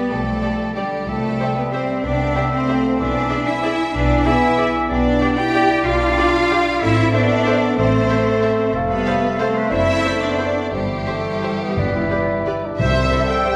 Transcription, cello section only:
0, 0, Header, 1, 2, 480
1, 0, Start_track
1, 0, Tempo, 319659
1, 164, Time_signature, 3, 2, 24, 8
1, 13610, Tempo, 327690
1, 15050, Tempo, 345026
1, 18410, Tempo, 330579
1, 20003, End_track
2, 0, Start_track
2, 0, Title_t, "Cello section"
2, 0, Program_c, 0, 48
2, 166, Note_on_c, 0, 57, 75
2, 1145, Note_off_c, 0, 57, 0
2, 1152, Note_on_c, 0, 55, 64
2, 1613, Note_on_c, 0, 57, 82
2, 1616, Note_off_c, 0, 55, 0
2, 2334, Note_off_c, 0, 57, 0
2, 2347, Note_on_c, 0, 59, 65
2, 2590, Note_on_c, 0, 60, 73
2, 2595, Note_off_c, 0, 59, 0
2, 3061, Note_on_c, 0, 62, 81
2, 3064, Note_off_c, 0, 60, 0
2, 3788, Note_off_c, 0, 62, 0
2, 3795, Note_on_c, 0, 60, 79
2, 4489, Note_off_c, 0, 60, 0
2, 4498, Note_on_c, 0, 62, 86
2, 5206, Note_off_c, 0, 62, 0
2, 5209, Note_on_c, 0, 64, 86
2, 5912, Note_on_c, 0, 62, 88
2, 5930, Note_off_c, 0, 64, 0
2, 6386, Note_off_c, 0, 62, 0
2, 6401, Note_on_c, 0, 64, 91
2, 7130, Note_off_c, 0, 64, 0
2, 7356, Note_on_c, 0, 62, 91
2, 8029, Note_off_c, 0, 62, 0
2, 8078, Note_on_c, 0, 67, 101
2, 8787, Note_on_c, 0, 65, 99
2, 8791, Note_off_c, 0, 67, 0
2, 10233, Note_on_c, 0, 64, 107
2, 10238, Note_off_c, 0, 65, 0
2, 10715, Note_on_c, 0, 62, 107
2, 10717, Note_off_c, 0, 64, 0
2, 11664, Note_off_c, 0, 62, 0
2, 11680, Note_on_c, 0, 60, 90
2, 13099, Note_off_c, 0, 60, 0
2, 13351, Note_on_c, 0, 59, 96
2, 14046, Note_off_c, 0, 59, 0
2, 14094, Note_on_c, 0, 60, 80
2, 14563, Note_on_c, 0, 64, 101
2, 14566, Note_off_c, 0, 60, 0
2, 15274, Note_on_c, 0, 62, 82
2, 15288, Note_off_c, 0, 64, 0
2, 15985, Note_on_c, 0, 55, 81
2, 15994, Note_off_c, 0, 62, 0
2, 18653, Note_off_c, 0, 55, 0
2, 18904, Note_on_c, 0, 48, 73
2, 19287, Note_off_c, 0, 48, 0
2, 20003, End_track
0, 0, End_of_file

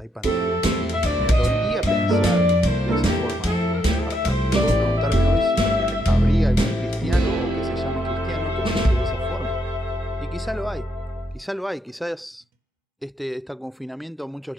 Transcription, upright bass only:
0, 0, Header, 1, 3, 480
1, 0, Start_track
1, 0, Key_signature, -1, "major"
1, 0, Tempo, 402414
1, 285, Time_signature, 4, 2, 24, 8
1, 5087, Tempo, 430108
1, 6047, Tempo, 470588
1, 7007, Tempo, 532387
1, 7967, Tempo, 572519
1, 14077, End_track
2, 0, Start_track
2, 0, Title_t, "Upright bass"
2, 0, Program_c, 0, 32
2, 288, Note_on_c, 0, 41, 68
2, 750, Note_off_c, 0, 41, 0
2, 756, Note_on_c, 0, 40, 79
2, 1222, Note_off_c, 0, 40, 0
2, 1234, Note_on_c, 0, 38, 81
2, 1396, Note_off_c, 0, 38, 0
2, 1396, Note_on_c, 0, 36, 51
2, 1553, Note_off_c, 0, 36, 0
2, 1560, Note_on_c, 0, 33, 59
2, 1697, Note_off_c, 0, 33, 0
2, 1704, Note_on_c, 0, 45, 80
2, 1997, Note_off_c, 0, 45, 0
2, 2183, Note_on_c, 0, 43, 78
2, 2654, Note_off_c, 0, 43, 0
2, 2661, Note_on_c, 0, 41, 79
2, 3129, Note_off_c, 0, 41, 0
2, 3136, Note_on_c, 0, 36, 79
2, 3606, Note_off_c, 0, 36, 0
2, 3613, Note_on_c, 0, 40, 82
2, 4088, Note_off_c, 0, 40, 0
2, 4099, Note_on_c, 0, 41, 72
2, 4573, Note_off_c, 0, 41, 0
2, 4581, Note_on_c, 0, 38, 77
2, 5064, Note_off_c, 0, 38, 0
2, 5074, Note_on_c, 0, 36, 84
2, 5538, Note_off_c, 0, 36, 0
2, 5545, Note_on_c, 0, 33, 85
2, 6025, Note_off_c, 0, 33, 0
2, 6037, Note_on_c, 0, 29, 78
2, 6319, Note_off_c, 0, 29, 0
2, 6507, Note_on_c, 0, 31, 81
2, 6987, Note_off_c, 0, 31, 0
2, 7001, Note_on_c, 0, 28, 84
2, 7453, Note_off_c, 0, 28, 0
2, 7461, Note_on_c, 0, 33, 77
2, 7948, Note_off_c, 0, 33, 0
2, 7960, Note_on_c, 0, 29, 77
2, 11483, Note_off_c, 0, 29, 0
2, 14077, End_track
3, 0, Start_track
3, 0, Title_t, "Muted upright bass strokes"
3, 2017, Note_on_c, 9, 29, 36
3, 2136, Note_off_c, 9, 29, 0
3, 6332, Note_on_c, 9, 29, 34
3, 6434, Note_off_c, 9, 29, 0
3, 14077, End_track
0, 0, End_of_file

